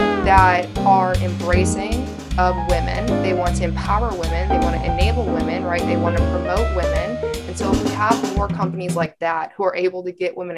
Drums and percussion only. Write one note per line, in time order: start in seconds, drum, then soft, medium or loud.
0.24 kick medium
0.37 kick soft
0.37 hi-hat pedal soft
0.37 ride medium
0.63 ride soft
0.75 kick soft
0.75 ride medium
1.14 kick soft
1.14 hi-hat pedal medium
1.14 ride medium
1.27 snare soft
1.40 snare soft
1.40 ride soft
1.53 kick soft
1.53 ride medium
1.92 kick soft
1.92 hi-hat pedal medium
1.92 ride medium
2.05 snare soft
2.18 snare soft
2.30 kick soft
2.30 ride medium
2.69 kick soft
2.69 hi-hat pedal medium
2.69 ride medium
2.95 ride soft
3.08 kick soft
3.08 ride medium
3.46 kick soft
3.46 hi-hat pedal medium
3.46 ride medium
3.85 kick soft
3.85 ride soft
4.10 snare soft
4.23 kick soft
4.23 hi-hat pedal medium
4.23 ride medium
4.62 kick soft
4.62 snare soft
4.62 ride medium
4.88 kick medium
5.01 kick soft
5.01 hi-hat pedal soft
5.01 ride medium
5.40 kick soft
5.40 ride medium
5.78 kick soft
5.78 hi-hat pedal medium
5.78 ride medium
6.17 kick soft
6.17 ride medium
6.56 kick soft
6.56 hi-hat pedal medium
6.56 ride medium
6.83 snare soft
6.83 ride soft
6.95 kick soft
6.95 ride medium
7.34 kick soft
7.34 hi-hat pedal medium
7.34 ride medium
7.60 snare soft
7.60 ride soft
7.72 snare medium
7.85 snare medium
8.10 snare medium
8.10 hi-hat pedal medium
8.23 snare medium
8.37 kick medium
8.49 high tom medium
8.62 high tom medium
8.89 hi-hat pedal medium
8.89 high tom medium
9.01 high tom medium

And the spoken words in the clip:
that are embracing of women. They want to empower women. They want to enable women, right? They want to promote women. And so, if we have more companies like that who are able to get women